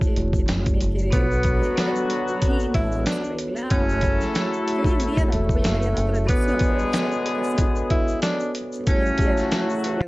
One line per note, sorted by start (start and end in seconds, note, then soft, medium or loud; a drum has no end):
0.00 1.15 A3 medium
0.00 1.15 E4 medium
0.00 1.12 F#4 medium
0.00 1.15 G#4 medium
0.00 1.14 C#5 medium
0.00 kick loud
0.00 shaker medium
0.16 0.46 E1 medium
0.16 closed hi-hat medium
0.33 kick medium
0.33 shaker soft
0.48 0.78 F#1 loud
0.48 snare loud
0.48 closed hi-hat loud
0.48 shaker medium
0.66 kick loud
0.66 closed hi-hat medium
0.66 shaker medium
0.81 1.10 F#1 medium
0.81 closed hi-hat medium
0.81 shaker medium
0.98 shaker medium
1.11 1.59 B1 loud
1.11 3.35 D3 medium
1.11 3.35 F#3 medium
1.11 1.69 B3 medium
1.11 1.91 B3 loud
1.11 3.35 B3 medium
1.11 1.70 D4 medium
1.11 1.70 F#4 medium
1.11 3.35 F#4 loud
1.11 1.71 A4 medium
1.11 1.71 C#5 medium
1.11 kick loud
1.11 closed hi-hat medium
1.11 shaker medium
1.31 shaker soft
1.43 kick loud
1.43 closed hi-hat medium
1.43 shaker medium
1.63 shaker medium
1.76 2.92 B3 medium
1.76 2.92 D4 medium
1.76 2.93 F#4 medium
1.76 2.93 A4 medium
1.76 1.86 B4 medium
1.76 snare loud
1.76 closed hi-hat loud
1.76 shaker medium
1.86 2.97 C#5 medium
1.96 shaker medium
2.10 closed hi-hat medium
2.28 shaker soft
2.42 kick loud
2.42 closed hi-hat medium
2.42 shaker medium
2.60 shaker medium
2.74 3.04 A1 loud
2.74 3.03 E4 medium
2.74 kick medium
2.74 closed hi-hat medium
2.92 shaker medium
3.06 3.36 D4 medium
3.06 snare loud
3.06 closed hi-hat loud
3.06 shaker medium
3.24 shaker medium
3.39 closed hi-hat medium
3.39 shaker medium
3.56 shaker medium
3.70 4.17 F#1 loud
3.70 5.92 F#3 loud
3.70 5.92 A3 loud
3.70 4.28 A3 medium
3.70 4.49 C#4 loud
3.70 5.92 E4 loud
3.70 4.29 E4 medium
3.70 4.29 F#4 medium
3.70 4.30 G#4 medium
3.70 5.92 A4 loud
3.70 kick loud
3.70 closed hi-hat medium
3.70 shaker medium
3.74 4.30 C#5 medium
3.89 shaker soft
4.01 kick loud
4.01 closed hi-hat medium
4.01 shaker medium
4.21 snare soft
4.21 shaker medium
4.34 5.50 A3 medium
4.34 5.50 E4 medium
4.34 5.51 F#4 medium
4.34 5.51 G#4 medium
4.34 5.52 C#5 medium
4.34 snare loud
4.34 closed hi-hat loud
4.34 shaker medium
4.53 shaker medium
4.68 closed hi-hat medium
4.85 kick loud
4.85 shaker medium
5.00 closed hi-hat medium
5.00 shaker medium
5.17 kick loud
5.17 shaker medium
5.32 5.62 E1 medium
5.32 6.25 A3 medium
5.32 closed hi-hat medium
5.49 kick medium
5.49 shaker medium
5.64 5.94 F#1 loud
5.64 snare loud
5.64 closed hi-hat loud
5.64 shaker medium
5.82 shaker medium
5.97 6.26 F#1 medium
5.97 closed hi-hat medium
5.97 shaker medium
6.14 shaker medium
6.27 8.51 D3 medium
6.27 8.51 G#3 loud
6.27 6.86 B3 medium
6.27 7.07 B3 loud
6.27 8.51 B3 medium
6.27 6.86 D4 medium
6.27 6.86 F#4 medium
6.27 8.51 G#4 loud
6.27 6.87 A4 medium
6.27 6.87 C#5 medium
6.27 kick loud
6.27 closed hi-hat medium
6.27 shaker medium
6.48 shaker soft
6.59 kick loud
6.59 closed hi-hat medium
6.59 shaker medium
6.79 shaker medium
6.92 8.08 B3 medium
6.92 8.09 D4 medium
6.92 8.09 F#4 medium
6.92 8.10 A4 medium
6.92 7.02 B4 medium
6.92 snare loud
6.92 closed hi-hat loud
6.92 shaker medium
7.02 8.13 C#5 medium
7.12 shaker medium
7.26 closed hi-hat medium
7.44 shaker medium
7.58 kick loud
7.58 closed hi-hat medium
7.58 shaker medium
7.76 shaker medium
7.90 8.19 E4 medium
7.90 kick medium
7.90 closed hi-hat medium
8.08 shaker medium
8.22 8.52 D4 medium
8.22 snare loud
8.22 closed hi-hat loud
8.22 shaker medium
8.40 shaker medium
8.55 closed hi-hat medium
8.55 shaker medium
8.73 shaker medium
8.87 10.02 C#3 medium
8.87 10.02 F#3 medium
8.87 10.02 A3 medium
8.87 9.45 A3 medium
8.87 9.65 C#4 loud
8.87 9.45 E4 medium
8.87 10.02 F#4 loud
8.87 9.46 F#4 medium
8.87 9.46 G#4 medium
8.87 9.47 C#5 medium
8.87 kick loud
8.87 closed hi-hat medium
8.87 shaker medium
9.06 shaker soft
9.18 kick loud
9.18 closed hi-hat medium
9.18 shaker medium
9.37 snare soft
9.37 shaker medium
9.50 10.02 A3 medium
9.50 10.02 E4 medium
9.50 10.02 F#4 medium
9.50 10.02 G#4 medium
9.50 10.02 C#5 medium
9.50 snare loud
9.50 closed hi-hat loud
9.50 shaker medium
9.70 shaker medium
9.84 closed hi-hat medium
9.84 shaker medium